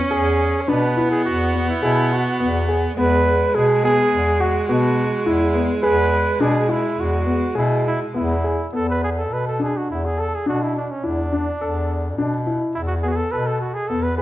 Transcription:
0.00 0.70 C#4 medium
0.11 0.58 E2 medium
0.11 0.63 G#4 medium
0.11 0.40 G#4 medium
0.61 0.70 C#5 medium
0.68 1.16 B2 medium
0.68 2.98 B3 medium
0.68 0.82 D4 medium
0.68 1.10 B4 medium
0.97 1.26 E4 medium
1.11 1.25 G#4 medium
1.25 1.73 E2 medium
1.25 1.65 F#4 medium
1.54 1.68 B3 medium
1.69 1.82 E4 medium
1.83 2.30 B2 medium
1.83 2.15 E4 medium
1.83 2.11 G#4 medium
2.13 2.70 F#4 medium
2.40 2.87 E2 medium
2.40 2.55 B3 medium
2.69 2.83 G#4 medium
2.97 3.45 E2 medium
2.97 8.40 G#3 medium
2.97 3.26 B3 medium
2.97 3.57 B4 loud
3.55 4.02 B2 medium
3.55 3.69 G#4 medium
3.55 3.84 G#4 medium
3.83 4.12 B3 medium
3.83 4.42 G#4 loud
4.12 4.59 E2 medium
4.40 4.55 F#4 medium
4.40 4.68 F#4 medium
4.69 5.16 B2 medium
4.69 4.97 B3 medium
4.69 5.29 F#4 medium
5.26 5.73 E2 medium
5.26 5.40 E4 medium
5.26 5.69 E4 medium
5.54 5.69 B3 medium
5.83 6.30 E2 medium
5.83 6.12 G#4 medium
5.83 6.43 B4 loud
6.40 6.87 B2 medium
6.40 6.55 D4 medium
6.40 6.72 G#4 medium
6.69 6.98 E4 medium
6.69 7.02 E4 medium
6.98 7.45 E2 medium
6.98 7.57 F#4 medium
7.26 7.41 B3 medium
7.55 8.04 B2 medium
7.55 7.84 E4 medium
7.55 7.85 G#4 medium
7.87 8.00 E4 medium
8.14 8.62 E2 medium
8.14 8.29 B3 medium
8.14 8.70 E4 medium
8.44 8.59 G#4 medium
8.73 9.33 E2 medium
8.73 9.02 B3 medium
8.73 8.88 A4 medium
8.90 9.02 B4 medium
9.04 9.10 G#4 medium
9.17 9.35 A4 medium
9.30 9.79 B2 medium
9.30 9.45 A4 medium
9.30 9.47 B4 medium
9.48 9.65 A4 medium
9.60 9.89 D4 medium
9.60 9.79 G#4 medium
9.77 9.90 F#4 medium
9.89 10.36 E2 medium
9.89 10.07 E4 medium
10.05 10.22 G#4 medium
10.17 10.32 A4 medium
10.17 10.37 A4 medium
10.35 10.48 G#4 medium
10.46 10.94 B2 medium
10.46 10.75 D4 medium
10.46 10.64 F#4 medium
10.63 10.76 E4 medium
10.77 10.92 D4 medium
10.91 11.07 C#4 medium
11.04 11.51 E2 medium
11.04 12.50 D4 medium
11.04 11.18 E4 medium
11.32 11.47 D4 medium
11.61 12.20 E2 medium
11.61 11.90 A4 medium
12.18 12.65 B2 medium
12.18 12.33 D4 medium
12.47 12.75 E4 medium
12.75 13.22 E2 medium
12.75 12.81 E4 medium
12.87 12.94 F#4 medium
13.03 13.18 B3 medium
13.03 13.08 G#4 medium
13.07 13.11 F#4 medium
13.07 13.18 G#4 medium
13.16 13.33 A4 medium
13.32 13.79 B2 medium
13.32 13.61 A4 medium
13.32 13.48 B4 medium
13.47 13.60 A4 medium
13.61 13.76 F#4 medium
13.74 13.90 G#4 medium
13.88 14.22 E2 medium
13.88 14.04 B3 medium
13.88 14.04 A4 medium
14.03 14.16 B4 medium
14.17 14.22 G#4 medium
14.17 14.22 B4 medium

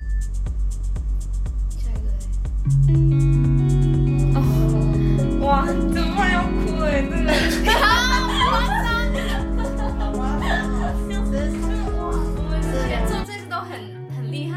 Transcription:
0.00 4.41 F#1 medium
0.09 shaker soft
0.22 shaker medium
0.34 shaker soft
0.46 kick loud
0.46 shaker soft
0.59 shaker soft
0.71 shaker medium
0.84 shaker soft
0.96 kick loud
0.96 shaker soft
1.08 shaker soft
1.21 shaker medium
1.34 shaker soft
1.46 kick loud
1.46 shaker soft
1.58 shaker soft
1.71 shaker medium
1.83 shaker soft
1.96 kick loud
1.96 shaker soft
2.08 shaker soft
2.21 shaker medium
2.33 shaker soft
2.45 kick loud
2.45 shaker soft
2.58 shaker soft
2.70 shaker medium
2.83 shaker soft
2.95 kick loud
2.95 shaker soft
3.08 shaker soft
3.20 shaker medium
3.33 shaker soft
3.44 kick loud
3.44 shaker soft
3.57 shaker soft
3.69 shaker medium
3.82 shaker soft
3.94 kick loud
3.94 shaker soft
4.07 shaker soft
4.19 shaker medium
4.32 shaker soft
4.44 12.35 F#1 medium
4.44 4.68 E3 medium
4.44 kick medium
4.44 shaker soft
4.56 shaker soft
4.69 shaker medium
4.81 shaker soft
4.93 5.08 G#3 medium
4.93 kick loud
4.93 shaker soft
5.06 shaker soft
5.18 5.32 C#4 medium
5.18 shaker medium
5.31 shaker soft
5.42 5.57 E4 medium
5.42 kick loud
5.42 shaker soft
5.56 shaker soft
5.68 5.91 C#4 medium
5.68 shaker medium
5.81 shaker soft
5.92 kick medium
5.92 shaker soft
6.05 shaker soft
6.18 6.41 G#3 medium
6.18 shaker medium
6.30 shaker soft
6.42 6.66 E3 medium
6.42 kick medium
6.42 shaker soft
6.55 shaker soft
6.67 6.81 G#3 medium
6.67 shaker medium
6.80 shaker soft
6.91 7.06 C#4 medium
6.91 kick loud
6.91 shaker soft
7.04 shaker soft
7.16 shaker medium
7.29 shaker soft
7.41 7.56 E4 loud
7.41 kick medium
7.41 shaker soft
7.54 shaker soft
7.66 7.90 C#4 medium
7.66 shaker medium
7.79 shaker soft
7.91 8.15 G#3 loud
7.91 kick medium
7.91 shaker soft
8.03 shaker soft
8.16 8.39 E3 medium
8.16 shaker medium
8.28 shaker soft
8.40 8.64 E3 medium
8.40 kick medium
8.40 shaker soft
8.53 shaker soft
8.65 shaker medium
8.78 shaker soft
8.90 9.05 G#3 medium
8.90 kick loud
8.90 shaker soft
9.02 shaker soft
9.15 9.29 C#4 medium
9.15 shaker medium
9.27 shaker soft
9.39 9.54 E4 loud
9.39 kick medium
9.39 shaker soft
9.52 shaker soft
9.64 9.88 C#4 medium
9.64 shaker medium
9.77 shaker soft
9.89 kick medium
9.89 shaker soft
10.02 shaker soft
10.13 10.37 G#3 loud
10.13 shaker medium
10.26 shaker soft
10.38 10.62 E3 medium
10.38 kick medium
10.38 shaker soft
10.51 shaker soft
10.63 10.78 G#3 medium
10.63 shaker medium
10.76 shaker soft
10.88 11.03 C#4 medium
10.88 kick loud
10.88 shaker soft
11.01 shaker soft
11.13 shaker medium
11.26 shaker soft
11.38 11.52 E4 loud
11.38 kick loud
11.38 shaker soft
11.50 shaker soft
11.62 11.77 E4 medium
11.62 shaker medium
11.75 shaker soft
11.87 12.11 G#4 medium
11.87 kick medium
11.87 shaker soft
12.00 shaker soft
12.12 12.35 E3 medium
12.12 shaker medium
12.25 shaker soft
12.36 13.25 F#1 medium
12.36 12.61 E3 medium
12.36 13.25 F#3 medium
12.36 13.25 C#4 medium
12.36 13.25 E4 medium
12.36 13.25 A4 medium
12.36 kick medium
12.36 shaker soft
12.49 shaker soft
12.62 shaker medium
12.74 shaker soft
12.86 13.01 F#3 medium
12.86 kick loud
12.86 shaker soft
12.99 shaker soft
13.11 13.25 A3 medium
13.11 shaker medium

